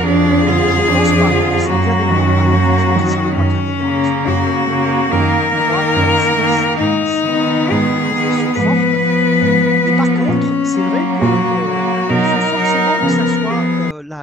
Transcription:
<<
  \new Staff \with { instrumentName = "Cello" } { \time 4/4 \key fis \major \tempo 4 = 70 aes'2 fis'2 | cis'4 fis'4 ais'2 | dis'4 gis'4 ces''2 | cis'4 fis'4 ais'4. gis'8 | }
  \new Staff \with { instrumentName = "Cello" } { \time 4/4 \key fis \major d'8 f'8 d'8 f'8 ais8 fis8 ais8 fis8 | r8 ais4 ais8 ais8 ais4 ais8 | r8 b4 b8 ces'8 ces'4 ces'8 | r8 ais4 ais8 dis'8 dis'8 b8 b8 | }
  \new Staff \with { instrumentName = "Cello" } { \clef bass \time 4/4 \key fis \major f8 d8 f8 d8 fis8 dis8 fis8 dis8 | r8 cis4 cis8 dis8 dis4 dis8 | r8 dis4 dis8 f8 f4 f8 | r8 fis4 fis8 fis8 fis8 eis8 eis8 | }
  \new Staff \with { instrumentName = "Cello" } { \clef bass \time 4/4 \key fis \major f,2 fis,2 | fis,4 fis,4 fis,4 fis,4 | gis,4 gis,4 aes,4 aes,4 | ais,4 ais,4 b,4 cis4 | }
>>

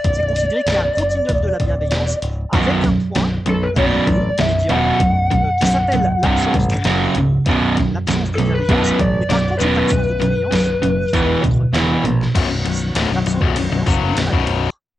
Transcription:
<<
  \new Staff \with { instrumentName = "Lead electric guitar" } { \time 4/4 \key b \minor \tempo 4 = 98 d''2.~ d''8 r8 | r4. a'16 b'16 d''4 e''8 fis''8~ | fis''2.~ fis''8 r8 | r4. a'16 b'8. d''8 d''8 b'8~ |
b'2~ b'8 r4. | r1 | }
  \new Staff \with { instrumentName = "Tonewheel organ" } { \time 4/4 \key b \minor r1 | r1 | r1 | r1 |
r1 | <b fis' cis''>1 | }
  \new Staff \with { instrumentName = "Distorted electric guitar" } { \clef bass \time 4/4 \key b \minor r1 | <b,, fis, b,>8 <b,, fis,>8 <b,, fis,>8 <b,, fis,>8 <b,, fis, b,>8 <b,, fis,>8 <b,, fis,>8 <b,, fis, b,>8 | <b,, fis,>8 <b,, fis,>8 <b,, fis,>8 <b,, fis,>8 <c, g, c>8 <c, g,>8 <fis, cis fis>8 <fis, cis>8 | <b,, fis, b,>8 <b,, fis,>8 <b,, fis,>8 <b,, fis,>8 <b,, fis, b,>8 <b,, fis,>8 <b,, fis,>8 <b,, fis, b,>8 |
<b,, fis,>8 <b,, fis,>8 <b,, fis,>8 <b,, fis,>8 <e, b, e>8 <e, b,>8 <e, b, e>8 <e, b,>8 | <b,, fis,>16 <b,, fis,>16 <b,, fis,>8 <d, a,>16 <b,, fis,>16 <b,, fis,>16 <b,, fis,>16 <b,, fis,>16 <b,, fis,>16 <fis, cis fis>8 <b,, fis,>16 <b,, fis, b,>8. | }
  \new Staff \with { instrumentName = "Overdriven electric guitar" } { \clef bass \time 4/4 \key b \minor r1 | <b,, fis, b,>8 <b,, fis,>8 <b,, fis,>8 <b,, fis,>8 <b,, fis, b,>8 <b,, fis,>8 <b,, fis,>8 <b,, fis, b,>8 | <b,, fis,>8 <b,, fis,>8 <b,, fis,>8 <b,, fis,>8 <c, g, c>8 <c, g,>8 <fis, cis fis>8 <fis, cis>8 | <b,, fis, b,>8 <b,, fis,>8 <b,, fis,>8 <b,, fis,>8 <b,, fis, b,>8 <b,, fis,>8 <b,, fis,>8 <b,, fis, b,>8 |
<b,, fis,>8 <b,, fis,>8 <b,, fis,>8 <b,, fis,>8 <e, b, e>8 <e, b,>8 <e, b, e>8 <e, b,>8 | r1 | }
  \new Staff \with { instrumentName = "Picked electric bass" } { \clef bass \time 4/4 \key b \minor b,,,4 b,,,8 fis,,8 e,,8 d,,8 e,,8 cis,,8 | b,,,4 b,,,8 b,,8 b,,,8 a,,8 b,,,8 e,,8 | b,,,4 b,,,8 cis,,8 c,,8 a,,8 fis,,8 cis,,8 | b,,,4 b,,,8 b,,8 b,,,8 a,,8 b,,,8 e,,8 |
b,,,4 b,,,8 fis,,8 e,,8 d,,8 e,,8 ais,,8 | b,,,16 b,,,16 b,,,8 d,,16 b,,,16 b,,,16 b,,,16 b,,,16 b,,,16 fis,,8 b,,,16 b,,,8. | }
  \new DrumStaff \with { instrumentName = "Drums" } \drummode { \time 4/4 <hh bd>8 hh8 <hh sn>8 hh8 <hh bd>8 <hh bd>8 <hh sn>8 hh8 | <hh bd>8 <hh bd sn>8 <hh sn>8 hh8 <hh bd>8 <hh bd>8 <hh sn>8 hh8 | <hh bd>8 <hh bd>8 <hh sn>8 hh8 <hh bd>8 <hh bd>8 <hh sn>8 hh8 | <hh bd>8 <hh bd sn>8 <hh sn>8 hh8 <hh bd>8 <hh bd>8 <hh sn>8 hh8 |
<hh bd>8 hh8 <hh sn>8 hh8 <hh bd>8 <hh bd>8 <hh sn>8 hh16 sn16 | <cymc bd cymr>8 cymr8 <cymr sn>16 sn16 cymr16 bd16 cymr8 <bd cymr>8 <cymr sn>16 bd16 cymr8 | }
>>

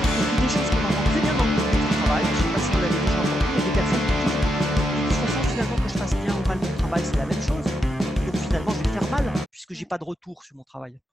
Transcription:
<<
  \new Staff \with { instrumentName = "Distorted electric guitar" } { \time 4/4 \key d \dorian \tempo 4 = 177 <d a d'>8 <d a d'>8 <d a d'>8 <d a d'>8 <d a d'>8 <d a d'>8 <d a d'>8 <d a d'>8 | <d a d'>8 <d a d'>8 <d a d'>8 <d a d'>8 <d a d'>8 <d a d'>8 <a, e a>8 <g, d g>8 | <d a d'>4 <d a d'>8 <d a d'>8 <d a d'>4 <d a d'>8 <d a d'>8 | <d a d'>4 <d a d'>8 <d a d'>8 <d a d'>4 <d a d'>8 <d a d'>8 |
\key d \minor r1 | r1 | r1 | }
  \new Staff \with { instrumentName = "Overdriven electric guitar" } { \time 4/4 \key d \dorian <d a d'>4. <d a d'>2~ <d a d'>8 | <d a d'>4. <d a d'>4. r4 | <d a d'>2.~ <d a d'>8 <d a d'>8 | <d a d'>2.~ <d a d'>8 <d a d'>8 |
\key d \minor r1 | r1 | r1 | }
  \new Staff \with { instrumentName = "Picked electric bass" } { \clef bass \time 4/4 \key d \dorian d,4 d,8 d,8 d,8 d,8 d,8 c,8 | d,8 d,8 d,8 d,8 d,8 d,8 a,,8 g,,8 | d,8 d,8 d,8 d,8 d,8 d,8 d,8 d,8 | d,8 d,8 d,8 d,8 d,8 d,8 d,8 b,,8 |
\key d \minor c,8 c,8 c,8 c,8 g,8 c,8 c,8 d,8 | d,8 d,8 d,8 d,8 d,8 d,8 c8 d,8 | d,8 d,8 d,8 d,8 a,8 d,8 d,4 | }
  \new DrumStaff \with { instrumentName = "Drums" } \drummode { \time 4/4 <cymc bd>8 sn8 <bd cymr>8 sn8 <bd cymr>8 sn8 <bd cymr>8 sn8 | <bd cymr>8 sn8 <bd cymr>8 sn8 <bd cymr>8 sn8 <bd sn>8 sn8 | <cymc bd>8 sn8 <cymc bd>8 sn8 <cymc bd>8 sn8 <cymc bd>8 sn8 | <cymc bd>8 sn8 <cymc bd>8 sn8 <bd sn>4 <bd sn>8 sn8 |
<cymc bd>8 sn8 <hho bd>8 sn8 <hho bd>8 sn8 <hho bd>8 sn8 | <hho bd>8 sn8 <hho bd>8 sn8 <hho bd>8 sn8 <hho bd>8 sn8 | <hho bd>8 sn8 <hho bd>8 sn8 <hho bd>8 sn8 <hho bd>8 sn8 | }
>>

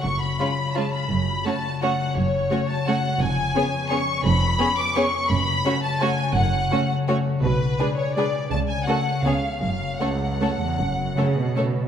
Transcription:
<<
  \new Staff \with { instrumentName = "Violin section" } { \time 3/4 \key fis \minor \tempo 4 = 167 cis'''8 b''4. a''8 b''8~ | b''4 a''4 fis''4 | cis''4. a''8 fis''4 | gis''2 cis'''4 |
b''4. d'''8 cis'''4 | b''4. a''8 gis''4 | fis''4. r4. | b'4. cis''8 d''4 |
a''8 gis''8 fis''4 eis''4 | eis''4 fis''2~ | fis''2 r4 | }
  \new Staff \with { instrumentName = "Violin section" } { \time 3/4 \key fis \minor r4 <eis' cis''>4 <eis' cis''>4 | r4 <fis' cis''>4 <fis' cis''>4 | r4 <fis' cis''>4 <fis' cis''>4 | r4 <gis' cis''>4 <gis' cis''>4 |
r4 <gis' cis''>4 <gis' cis''>4 | r4 <fis' cis''>4 <fis' cis''>4 | r4 <fis' cis''>4 <fis' cis''>4 | r4 <gis' b'>4 <gis' b'>4 |
r4 <fis' a'>4 <gis' cis''>4 | r4 <a' cis''>4 <a' cis''>4 | r4 <a' cis''>4 <a' cis''>4 | }
  \new Staff \with { instrumentName = "Harp" } { \time 3/4 \key fis \minor <fis, cis''>8 cis8 eis'8 cis''8 gis'8 eis'8 | fis,8 cis8 fis'8 cis''8 fis'8 cis'8 | fis,8 cis8 fis'8 cis''8 fis'8 cis'8 | eis,8 eis8 cis'8 b'8 cis''8 cis'8 |
eis,8 eis8 cis'8 b'8 cis''8 cis'8 | fis,8 cis8 cis'8 a'4 cis'8 | fis,8 cis8 cis'8 a'8 cis''8 cis'8 | b,8 b8 d'8 gis'8 b'8 d'8 |
cis8 a8 a'8 cis''8 cis8 <cis' gis'>8 | fis,8 cis8 cis'8 a'8 cis'8 a8 | fis,8 cis8 cis'8 a'8 cis'8 a8 | }
  \new Staff \with { instrumentName = "Viola section" } { \time 3/4 \key fis \minor r4 <gis cis'>4 <gis cis'>4 | r4 <a cis'>4 <a cis'>4 | r4 <a cis'>4 <a cis'>4 | r4 <b cis'>4 <b cis'>4 |
r4 <b cis'>4 <b cis'>4 | r4 <a cis'>4 <a cis'>4 | r4 <a cis'>4 <a cis'>4 | r4 <gis d'>4 <gis d'>4 |
r4 <a cis'>4 <b cis'>4 | r4 <a cis'>4 <a cis'>4 | r4 <a cis'>4 <a cis'>4 | }
  \new Staff \with { instrumentName = "Cello section" } { \clef bass \time 3/4 \key fis \minor fis,4 r2 | fis,4 r2 | fis,4 r2 | eis,4 r2 |
eis,4 r2 | fis,4 r2 | fis,4 r2 | b,4 r2 |
cis4 r4 cis4 | fis,4 cis,4. e,8 | fis,4 cis8 b,4. | }
  \new Staff \with { instrumentName = "Double bass section" } { \clef bass \time 3/4 \key fis \minor fis,,4 r2 | fis,,4 r2 | fis,,4 r2 | eis,,4 r2 |
eis,,4 r2 | fis,,4 r2 | fis,,4 r2 | b,,4 r2 |
cis,4 r4 cis,4 | fis,,4 r2 | fis,,4 r2 | }
>>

